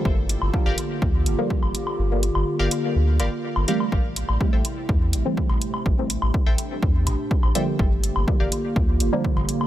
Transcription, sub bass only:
\new Staff \with { instrumentName = "Sub bass" } { \clef bass \time 4/4 \key g \dorian \tempo 4 = 124 g,,8. g,,16 r16 g,,16 r8 d,8 g,,16 r8 g,,16 r8 | g,,8. g,,16 r16 g,,16 r8 d,8 g,,16 r8 g,,16 r8 | a,,8. a,,16 r16 a,,16 r8 e,8 a,,16 r8 a,,16 r8 | a,,8. a,,16 r16 a,,16 r8 e,8 a,,16 r8 a,,16 r8 |
g,,8. g,,16 r16 g,,16 r8 d,8 g,,16 r8 g,,16 r8 | }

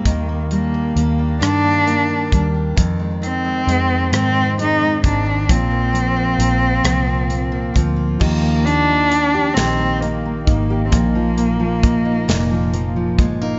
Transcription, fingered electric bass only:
\new Staff \with { instrumentName = "Fingered electric bass" } { \clef bass \time 6/8 \key ees \major \tempo 4. = 44 ees,4 ees,8 g,4 ees,8 | f,4 f,8 aes,4 aes,,8 | bes,,4 bes,,8 c,4 d,8 | ees,4. bes,,4 aes,,8 |
bes,,4. f,,4 g,,8 | }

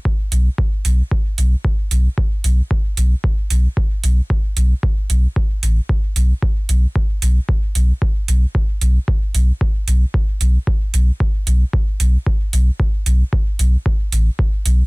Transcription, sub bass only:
\new Staff \with { instrumentName = "Sub bass" } { \clef bass \time 4/4 \key a \major \tempo 4 = 113 r8 b,,8 r8 b,,8 r8 b,,8 r8 b,,8 | r8 b,,8 r8 b,,8 r8 b,,8 r8 b,,8 | r8 b,,8 r8 b,,8 r8 a,,8 r8 b,,8 | r8 b,,8 r8 b,,8 r8 b,,8 r8 b,,8 |
r8 b,,8 r8 b,,8 r8 b,,8 r8 b,,8 | r8 b,,8 r8 b,,8 r8 b,,8 r8 b,,8 | r8 b,,8 r8 b,,8 r8 a,,8 r8 b,,8 | }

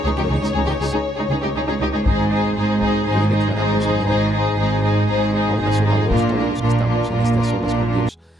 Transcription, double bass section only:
\new Staff \with { instrumentName = "Double bass section" } { \clef bass \time 4/4 \key aes \lydian \tempo 4 = 119 des,16 r16 des,16 r16 des,16 r16 des,16 r8. des,16 r16 des,16 r16 des,16 r16 | aes,,4 aes,,4 aes,,4 aes,,4 | aes,,4 aes,,4 aes,,4 aes,,4 | bes,,4 bes,,4 bes,,4 bes,,4 | }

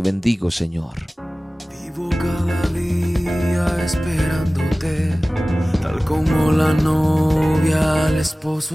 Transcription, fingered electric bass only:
\new Staff \with { instrumentName = "Fingered electric bass" } { \clef bass \time 4/4 \key f \major \tempo 4 = 116 r1 | f,,8 f,8 f,,8 f,8 f,,16 f,,16 f,8 ees,,8 e,,8 | f,,8 f,8 f,,8 f,8 f,,16 f,,16 f,8 ees,,8 e,,8 | f,,8 f,8 f,,8 f,8 f,,16 f,,16 f,8 ees,,8 e,,8 | }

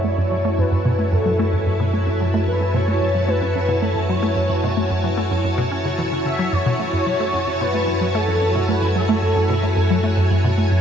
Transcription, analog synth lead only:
\new Staff \with { instrumentName = "Analog synth lead" } { \time 4/4 \key fis \minor \tempo 4 = 111 cis''4 b'4 a'4. r8 | r8 b'8 cis''4 b'4 a'8 cis''8~ | cis''4. r2 e''8 | cis''2 b'4 a'4 |
b'8 a'2. r8 | }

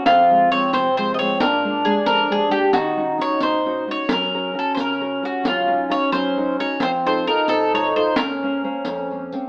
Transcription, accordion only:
\new Staff \with { instrumentName = "Accordion" } { \time 6/8 \key ees \dorian \tempo 4. = 89 c'2. | d'2. | ees'2~ ees'8 r8 | des'2. |
des'2. | c'4 ees'2 | des'2~ des'8 c'8 | }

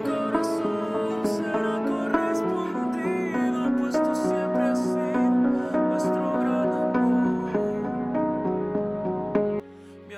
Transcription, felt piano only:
\new Staff \with { instrumentName = "Felt piano" } { \time 4/4 \key gis \phrygian \tempo 4 = 100 cis'8 e'8 gis8 a8 gis8 a8 cis'8 e'8 | fis8 b8 fis8 b8 cis'8 dis'8 fis8 b8 | fis8 b8 cis'8 dis'8 fis8 b8 fis8 b8 | fis8 gis8 b8 dis'8 fis8 gis8 fis8 gis8 | }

